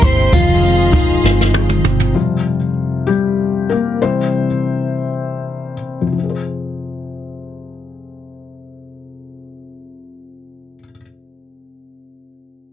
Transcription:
Already playing: C3 E3 A#3 E4 G4 A#4 E5 G5 C6
0.02 G1 C4 E4 C5, kick, closed hi-hat
0.32 F1 D#3 F3 F4 G#4 D#5 F5, kick, closed hi-hat
0.63 G#3 C4, closed hi-hat
0.92 D#3 F3 D#4, kick, closed hi-hat
1.23 G1 G#3 C4, snare
1.41 snare
1.54 F3 G#4, high tom
1.69 mid tom
1.84 G1 C4, mid tom
2.00 floor tom
2.14 F2 C3 F3 G3 F4
3.07 G3 G4
3.69 A#3 A#4
4.02 C3 E3 G3 C4 C5
6.01 F2
6.07 C3
6.12 F3
6.18 C4
6.23 G#4
6.29 C5

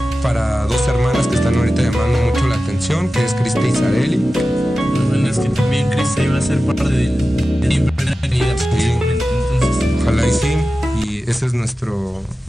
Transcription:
Already playing: C#4 C#5
0.10 C#2, ride
0.71 B1 B3 B4, hi-hat pedal, ride
1.13 B1 F#3 G#3 B3 C#4 D4 E4 C#5, snare, ride
1.32 E2 D4 D5, ride
1.93 D2 B3 B4, hi-hat pedal, ride
2.13 snare
2.34 C#4 C#5, snare, ride
2.53 F#2, ride
3.14 A2 B3 B4, hi-hat pedal, ride
3.55 F#3 A3 B3 C#4 D#4 C#5, ride
3.74 B2 D#4 D#5, ride
4.34 C#3 F#3 A3 B3 C#4 D#4 B4, hi-hat pedal, ride
4.76 C#3 C#4 C#5, ride
4.95 A2, ride
5.36 F#3 A3 B3 C#4 F#4
5.56 G#2 B3 B4, hi-hat pedal, ride
5.98 C#4 C#5, snare
6.16 F#2 F#3 A3 B3 C#4 D#4 D#5, ride
6.77 C#2, hi-hat pedal, ride
7.19 ride
7.38 D#2, ride
7.98 F#2, hi-hat pedal, ride
8.19 D#2
8.39 B1 G4, snare
8.59 E2 G#4, ride
9.01 A4
9.19 B1 B4, hi-hat pedal, ride
9.62 F#3 G#3 B3 D4 E4 C#5, ride
9.80 D2 D5, ride
10.23 B4
10.41 C#2 G#4, hi-hat pedal, ride
10.83 E4, ride

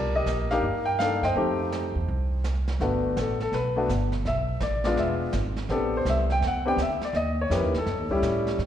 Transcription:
Already playing: C2 G4 A#4 D5
0.15 G4 A#4 D#5
0.26 A#1, snare, hi-hat pedal
0.51 A#3 D4 D#4 G4 A#4 F5, snare
0.62 G2, brush sweep
0.85 G5
0.99 A#3 D4 D#4 A4 F5, snare, hi-hat pedal
1.22 F#2 C5 D#5 G5, snare
1.35 F2 A3 C4 D#4 G4, brush sweep
1.72 snare, hi-hat pedal
1.95 E2
2.08 C2, brush sweep
2.44 snare, hi-hat pedal
2.68 snare
2.80 G1 A3 B3 D4 F#4 B4, brush sweep, snare
3.16 A1 A4, snare, hi-hat pedal
3.40 A4, snare
3.52 B1 B4, brush sweep, snare
3.76 A3 B3 D4 F#4
3.88 G1, snare, hi-hat pedal
4.12 snare
4.25 B1 E5, brush sweep, snare
4.60 A1 D5, snare, hi-hat pedal
4.84 G#3 B3 D4 F4 D5, snare
4.96 E1 E5, brush sweep, snare
5.33 G#1, snare, hi-hat pedal
5.56 snare
5.69 A1 B3 C4 D4 G4 A4, brush sweep, snare
5.97 C5
6.05 C2, snare, hi-hat pedal
6.09 E5
6.30 G5, snare
6.41 E2, brush sweep, snare
6.47 F#5
6.65 B3 C4 D4 G4 G5
6.77 D2, snare, hi-hat pedal
6.82 E5
7.00 muted upright bass stroke, snare
7.05 D5
7.13 D#2 D#5, brush sweep, snare
7.41 C#5
7.50 F2 A#3 C#4 E4 G4, snare, hi-hat pedal
7.55 B4
7.62 D#2
7.74 C#2 A4, snare
7.86 G2, brush sweep, snare
7.99 D#2
8.10 C#2 G3 C#4 E4 G4
8.22 A2, snare, hi-hat pedal
8.47 snare
8.59 G#2, brush sweep, snare

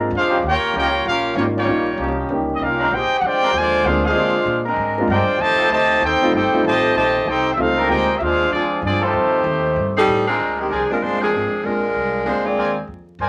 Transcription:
Already playing: G#2
0.11 F2 G#3 D4 F4
0.17 D4 G#4 C5 F5
0.29 F3 C#4 D#4 G4
0.43 D#2 A#3 C#4 G4
0.48 F4 A#4 C#5 G5
0.62 muted upright bass stroke
0.74 C#2 F3 A#3 C#4 D#4 G4
0.78 F4 A#4 C#5 G5
1.05 A#1 A#3 C#4 F4 G4 A#4 F5
1.35 G#1 G3 A#3 C#4 D#4 F4 G4 C#5
1.56 G3 A#3 C#4 F4 G4 C#5
1.66 A#1 G3 A#3 C#4 D#4 F4
1.97 C2 F3 C#4 D#4 G4
2.29 C#2 G3 A#3 C#4 D#4 G4
2.56 C2 D#5
2.63 A#3 C#4 F4 G4 A#4 F5
2.79 G#3 C4 D4 A#4
2.91 A#1 G4
2.95 D#4 G#4 C5 G5
3.09 muted upright bass stroke
3.20 F2 G#3 D4 G4 F#5
3.26 F4 C5 D5 G5
3.42 G#3 C4 D4 A#4
3.52 D#2 D3 F3 G#3
3.58 F4 C5 D5 G#5
3.83 D2 G#3 A#3 C4 D4 F4 G#4 C5 F5
4.04 G#3 C4 D4 F4 G#4 C5 F5
4.14 D3 G#3 A#3 C4 D4 F4
4.45 A#2
4.65 G#3 C4 D4 A#4
4.76 G#2
4.98 G#3 A#3 C4 D4 F4
5.08 G2 G#3 C4 D4 F4 G4 A#4 D5 G5
5.12 C5
5.28 muted upright bass stroke
5.39 F2 C3 D#3 A3 G4 C5 D#5 A5
5.57 G3 D#4 F4 A4, muted upright bass stroke
5.69 D2 C3 A3 D#4 G4 C5 D#5 A5
6.01 D#2 C4 D#4 G4 A4
6.05 C5 G5
6.21 G3 A3 C4 D#4 F4, muted upright bass stroke
6.31 G1 C4 D#4 G4 A4
6.36 D#4 C5 G5
6.51 G3 A3 C4 D#4 F4, muted upright bass stroke
6.64 A1 C3 D#3 A3 G4 C5 A5
6.68 D#5
6.95 A#1 C3 D#3 A3 G4 C5 D#5 A5
7.26 C2 C4 D#4 G4 A4 C5 G5
7.54 C#2 G3 A3 C4 F4 E5
7.58 A3 C4 D#4 F4 A4 F5
7.62 C5
7.77 C4 D4 A#4
7.87 D2 G#3 A#3 C4 D4 D#4 F4 G4 G#4 G5
7.92 C5
8.18 D#2 G#3 D4 F4 E5
8.23 D4 G#4 C5 F5
8.50 F2 F3 G#3 D4 F4 D5
8.54 C4 G#4
8.82 G2 F3 G#3 D4
8.86 C4 F4 G#4 D5
9.01 D#3 G3 A3 C4 D#4 F4 G4 A4 C5
9.13 F2
9.44 D#2
9.76 G2
9.97 G3 C4 D#4 A4
10.07 A2
10.26 G#3 C4 D4 F4 A#4
10.39 D2
10.59 D#3 G#3 C4 G4
10.70 C2 F3 C4 D4 G#4 A#4 C5 D5 G#5
10.89 G#3 A#3 C4 D4 F4 A#4, muted upright bass stroke
11.01 G1 G#3 D4 F4 C5
11.20 F3 C4 D4 G#4 A#4 C5 D5 G#5
11.32 G#1 G#3 A#3 C4 D4 F4
11.52 muted upright bass stroke
11.64 A#1 G#3 A#3 C4 D4 F4 A#4
11.95 C2
12.25 D2 G#3 A#3 C4 D4 F4 G#4 C5
12.45 C4 F4 G#4 D5
12.56 D#2 A#4 C5 D5 G#5
12.87 F2
13.19 G2 A#4 C5 D5 G#5

